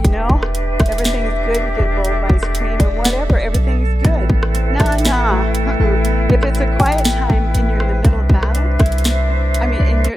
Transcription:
0.05 E1 D4 G4 B4 E5, kick, closed hi-hat
0.30 E1, kick
0.43 cross-stick
0.55 closed hi-hat
0.80 E1 E5, kick, cross-stick, closed hi-hat
0.86 closed hi-hat
0.92 closed hi-hat
0.98 closed hi-hat
1.04 snare, closed hi-hat
1.55 closed hi-hat
1.80 E1
2.05 A4, closed hi-hat
2.30 E1, kick
2.43 cross-stick
2.55 closed hi-hat
2.80 E1 D5, kick, closed hi-hat
3.04 snare, closed hi-hat
3.30 E1, kick
3.54 B1, closed hi-hat
4.04 A1 B3 E4 B4 G5, kick, closed hi-hat
4.29 A1 B3, kick
4.43 cross-stick
4.54 C4, closed hi-hat
4.80 A1 G4 E5, kick, cross-stick, closed hi-hat
4.86 closed hi-hat
4.92 closed hi-hat
4.98 closed hi-hat
5.05 B4, snare, closed hi-hat
5.30 A3
5.55 closed hi-hat
5.80 A1 A4
6.05 B3, closed hi-hat
6.30 A1 B3, kick
6.43 cross-stick
6.55 C4, closed hi-hat
6.79 A1 G4 G5, kick, closed hi-hat, open hi-hat
6.86 closed hi-hat
6.92 closed hi-hat
6.98 closed hi-hat
7.04 B3, snare, closed hi-hat
7.30 A1 B3, kick
7.55 A1, closed hi-hat
7.80 C5, cross-stick
8.05 C2 C4 D4 C5 E5, kick, closed hi-hat
8.29 C2 C4, kick
8.43 cross-stick
8.54 D4, closed hi-hat
8.79 C2 E4 E5, kick, cross-stick, closed hi-hat
8.86 closed hi-hat
8.92 closed hi-hat
8.98 closed hi-hat
9.04 C4, snare, closed hi-hat
9.29 C4
9.54 closed hi-hat
9.80 C2 D5
10.04 C4, closed hi-hat

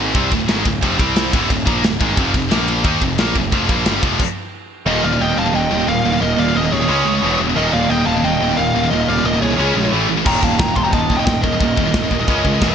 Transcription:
Already playing: G#1 G#2 D#3 G#3
0.14 C2 C3 G3 C4, kick, ride
0.32 D1 D2 A2, kick, ride
0.48 G#1 G#2 D#3 G#3, snare, ride
0.64 D1 D2 A2, kick, ride
0.82 F1 F2 C3 F3, kick, ride
0.99 C2 C3 G3 C4, kick, ride
1.16 snare, ride
1.33 D1 D2 A2 D3, kick, ride
1.49 D1 D2 A2, kick, ride
1.66 A#1 A#2 F3 A#3, kick, ride
1.83 D1 D2 A2, snare, ride
2.00 G#1 G#2 D#3 G#3, kick, ride
2.16 F1 F2 C3 F3, kick, ride
2.33 F1 F2 C3, kick, ride
2.51 A#1 A#2 F3 A#3, snare, ride
2.68 ride
2.84 D#2 D#3 A#3 D#4, kick, ride
3.01 F1 F2 C3, kick, ride
3.18 A#1 A#2 F3 A#3, snare, ride
3.35 F1 F2 C3, kick, ride
3.52 F1 F2 C3 F3, kick, ride
3.69 A#1 A#2 F3 A#3, kick, ride
3.85 G1 G2 D3 G3, snare, ride
4.02 F1 F2 C3 F3, kick, ride
4.20 kick, crash
4.86 D#1 D#2 A#2 D#3 A#4 D#5
5.03 D#1 D#2 A#2 D5 F5
5.13 D#2 A#2
5.20 D#1 D#2 A#2 D#5 G5
5.30 D#2 A#2
5.37 D#1 D#2 A#2 F5 A5
5.46 D#2 A#2
5.54 D#1 D#2 A#2 D#3 D#5 G5
5.70 D#1 D#2 A#2
5.80 D#2 A#2
5.87 D#1 D#2 A#2 A#4 F5
6.05 D#1 D#2 A#2
6.13 D#2 A#2
6.21 D#1 D#2 A#2 D#3 A#4 D#5
6.38 D#1 D#2 A#2 D5 F5
6.48 D#2 A#2
6.55 D#1 D#2 A#2 A#4 D#5
6.65 D#2 A#2
6.71 D#1 D#2 A#2 G#4 C#5
6.81 D#2 A#2
6.88 C#2 C#3 G#3 C#4
7.05 C#2 C#3 G#3
7.15 C#3 G#3
7.22 E1 E2 B2 E3
7.39 E1 E2 B2
7.49 E2 B2
7.56 D#1 D#2 A#2 D#3 A#4 D#5
7.72 D#1 D#2 A#2 D5 F5
7.83 D#2 A#2
7.89 D#1 D#2 A#2 D#5 G5
8.00 D#2 A#2
8.06 D#1 D#2 A#2 F5 A5
8.17 D#2 A#2
8.23 D#1 D#2 A#2 D#3 D#5 G5
8.41 D#1 D#2 A#2
8.51 D#2 A#2
8.57 D#1 D#2 A#2 A#4 F5
8.75 D#1 D#2 A#2
8.84 D#2 A#2
8.90 D#1 D#2 A#2 D#3 A#4 D#5
9.08 D#1 D#2 A#2 D5 F5
9.18 D#2 A#2
9.24 D#1 D#2 A#2 A#4 D#5
9.34 D#2 A#2
9.42 C2 D#2 A#2 G#4 C#5
9.51 D#2 A#2
9.58 C#2 C#3 G#3 C#4
9.75 A#1 C#3 G#3
9.85 C#3 G#3
9.93 A1 A2 E3 A3
10.09 A1 A2 E3
10.17 A2 E3
10.26 D#1 D#2 A#2 D#3 G5 A#5, kick, crash, china
10.42 D#1 D#2 A#2 F5 A5, kick
10.51 D#2 A#2
10.59 D#1 D#2 A#2 G5 A#5, kick, snare, china
10.68 D#2 A#2
10.76 D#1 D#2 A#2 A5 C6, kick
10.83 D#2 A#2 G5 A#5
10.92 D#1 D#2 A#2 D#3 D#5 A5, kick, china
11.10 D#1 D#2 A#2, kick
11.17 D#2 A#2 D#5 G5
11.25 D#1 D#2 A#2 D#5 G5, kick, snare, china
11.41 D#1 D#2 A#2 A#4 D#5, kick
11.53 D#2 A#2
11.60 D#1 D#2 A#2 D#3, kick, china
11.77 D#1 D#2 A#2, kick
11.86 D#2 A#2
11.94 D#1 D#2 A#2, kick, snare, china
12.04 D#2 A#2
12.11 D#1 D#2 A#2, kick
12.21 D#2 A#2
12.28 C#2 C#3 G#3 C#4, kick, china
12.44 C#2 C#3 G#3, kick
12.55 C#3 G#3
12.62 E1 E2 B2 E3, kick, snare, china

